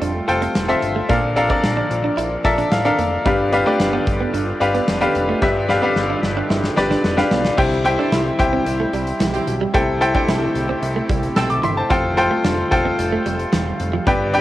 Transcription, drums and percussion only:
0.02 closed hi-hat
0.29 closed hi-hat
0.42 closed hi-hat
0.55 snare, closed hi-hat
0.69 closed hi-hat
0.82 closed hi-hat
1.09 kick, closed hi-hat
1.37 closed hi-hat
1.50 kick
1.64 snare, closed hi-hat
1.91 closed hi-hat
2.18 closed hi-hat
2.45 kick, closed hi-hat
2.58 closed hi-hat
2.72 snare, closed hi-hat
2.85 closed hi-hat
2.99 closed hi-hat
3.26 kick, closed hi-hat
3.53 closed hi-hat
3.80 snare, closed hi-hat
4.07 kick, closed hi-hat
4.34 closed hi-hat
4.61 closed hi-hat
4.75 closed hi-hat
4.88 snare, closed hi-hat
5.01 closed hi-hat
5.15 closed hi-hat
5.42 kick, snare
5.69 snare
5.96 snare
6.23 snare
6.50 snare
6.64 snare
6.77 snare
6.91 snare
7.04 snare
7.18 snare
7.31 snare
7.45 snare
7.58 kick, crash
7.85 closed hi-hat
8.12 snare, closed hi-hat, tambourine
8.39 kick, closed hi-hat
8.66 closed hi-hat
8.93 closed hi-hat
9.07 closed hi-hat
9.20 snare, closed hi-hat, tambourine
9.34 closed hi-hat
9.47 closed hi-hat
9.74 kick, closed hi-hat
10.01 closed hi-hat
10.15 kick
10.29 snare, closed hi-hat, tambourine
10.55 closed hi-hat
10.83 closed hi-hat
11.09 kick, closed hi-hat
11.23 closed hi-hat
11.36 snare, closed hi-hat, tambourine
11.50 closed hi-hat
11.63 closed hi-hat
11.91 kick, closed hi-hat
12.17 closed hi-hat
12.45 snare, closed hi-hat, tambourine
12.72 kick, closed hi-hat
12.99 closed hi-hat
13.26 closed hi-hat
13.39 closed hi-hat
13.53 snare, closed hi-hat, tambourine
13.80 closed hi-hat
14.07 kick, closed hi-hat
14.34 closed hi-hat

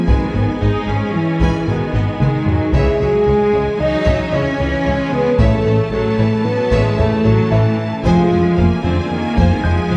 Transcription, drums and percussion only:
0.08 taiko
1.41 taiko
1.94 taiko low-mid
2.20 taiko mid
2.47 taiko low
2.73 taiko
4.06 taiko
4.33 taiko low
5.39 taiko
6.72 taiko
6.98 taiko low
8.05 taiko
9.38 taiko
9.64 taiko low

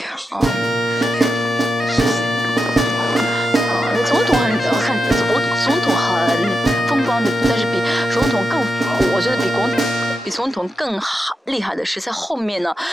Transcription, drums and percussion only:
0.42 concert bass drum, snare
0.63 snare
1.01 snare
1.21 snare
1.59 snare
1.98 concert bass drum, snare
2.38 snare
2.57 snare
2.76 concert bass drum, snare
3.15 snare
3.54 snare
3.94 snare
4.13 snare
4.32 concert bass drum, snare
4.72 snare
5.11 concert bass drum, snare
5.30 snare
5.69 snare
5.89 snare
6.27 snare
6.66 concert bass drum, snare
7.05 snare
7.25 snare
7.44 concert bass drum, snare
8.22 concert bass drum, snare
8.61 snare
8.81 snare
9.00 concert bass drum, snare
9.39 snare
9.78 snare, crash

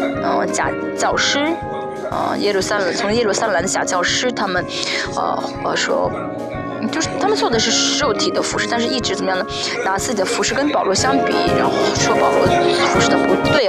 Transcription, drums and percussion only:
0.15 concert bass drum
0.47 snare
0.64 concert bass drum
0.96 snare
1.12 concert bass drum
1.45 snare
1.62 concert bass drum
1.95 snare
2.11 concert bass drum, snare
2.61 concert bass drum, snare
3.10 concert bass drum
3.43 snare
3.59 concert bass drum
3.92 snare
4.08 concert bass drum
4.41 snare
4.57 concert bass drum
4.89 snare
5.06 concert bass drum
5.39 snare
5.55 concert bass drum
5.88 snare
6.05 concert bass drum
6.38 snare
6.54 concert bass drum
6.88 snare
7.04 concert bass drum
7.37 snare
7.53 concert bass drum
7.86 snare
8.02 concert bass drum
8.35 snare
8.52 concert bass drum
8.84 snare
9.00 concert bass drum
9.33 snare
9.50 concert bass drum
9.82 snare
9.98 concert bass drum, snare
10.48 concert bass drum, snare
10.98 concert bass drum, snare, crash
11.30 snare
11.47 concert bass drum, snare
11.63 snare
11.79 snare
11.96 concert bass drum, snare
12.45 concert bass drum, snare
12.95 concert bass drum, snare, crash
13.28 snare
13.44 concert bass drum, snare

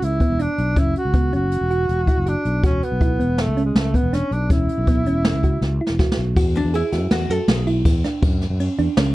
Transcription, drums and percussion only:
0.02 closed hi-hat
0.20 kick, closed hi-hat
0.39 closed hi-hat
0.58 closed hi-hat
0.76 kick, closed hi-hat
0.95 closed hi-hat
1.14 kick, closed hi-hat
1.33 closed hi-hat
1.51 closed hi-hat
1.70 closed hi-hat
1.89 closed hi-hat
2.07 kick, closed hi-hat
2.26 closed hi-hat
2.45 closed hi-hat
2.63 kick, closed hi-hat
2.83 closed hi-hat
3.01 kick, closed hi-hat
3.20 closed hi-hat
3.38 snare, closed hi-hat
3.57 closed hi-hat
3.76 snare, closed hi-hat
3.94 kick, closed hi-hat
4.13 snare, closed hi-hat
4.32 closed hi-hat
4.50 kick, closed hi-hat
4.69 closed hi-hat
4.87 kick, closed hi-hat
5.06 closed hi-hat
5.25 snare, closed hi-hat
5.43 kick, closed hi-hat
5.62 snare
5.87 snare
5.99 kick, snare
6.12 snare
6.36 kick, ride
6.55 ride
6.74 ride
6.92 snare, ride
7.11 snare, ride
7.30 ride
7.48 snare, ride
7.67 ride
7.85 kick, ride
8.04 snare, ride
8.23 kick, ride
8.41 snare, ride
8.60 ride
8.78 ride
8.97 snare, ride

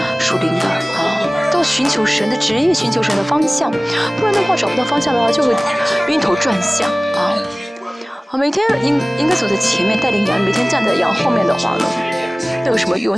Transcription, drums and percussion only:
0.00 kick
0.31 tambourine
0.61 clap
0.93 tambourine
1.24 kick
1.55 tambourine
1.86 clap
2.18 tambourine
2.49 kick
2.80 tambourine
3.11 clap
3.42 tambourine
3.73 kick
4.04 tambourine
4.34 clap
4.67 tambourine
4.97 kick
5.28 tambourine
5.59 clap
5.90 tambourine
6.21 kick
6.52 tambourine
6.83 clap
7.14 tambourine
7.44 kick, crash
8.69 kick, crash
9.01 tambourine
9.32 clap
9.63 tambourine
9.94 kick
10.25 tambourine
10.57 clap
10.88 tambourine
11.19 kick
11.50 tambourine
11.81 clap
12.12 tambourine
12.43 kick
12.74 tambourine

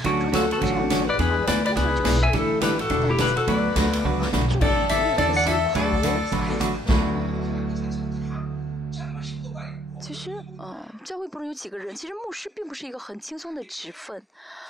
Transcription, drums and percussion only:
0.04 kick, ride
0.33 kick, snare, hi-hat pedal, ride
0.51 ride
0.61 kick, ride
0.90 kick, snare, hi-hat pedal, ride
1.19 kick, ride
1.47 kick, snare, hi-hat pedal, ride
1.65 ride
1.76 kick, ride
2.04 kick, snare, hi-hat pedal, ride
2.33 kick, ride
2.61 kick, snare, hi-hat pedal, ride
2.79 ride
2.90 kick, ride
3.18 kick, snare, hi-hat pedal, ride
3.37 ride
3.47 kick, ride
3.76 kick, snare, hi-hat pedal, ride
3.93 ride
4.22 snare
4.33 snare, hi-hat pedal
4.50 floor tom
4.61 kick, crash
4.89 kick, hi-hat pedal, ride
5.18 kick, ride
5.46 kick, hi-hat pedal, ride
5.75 kick, ride
5.92 kick
6.03 kick, hi-hat pedal, ride
6.32 kick, ride
6.60 kick, hi-hat pedal, ride
6.88 kick, snare

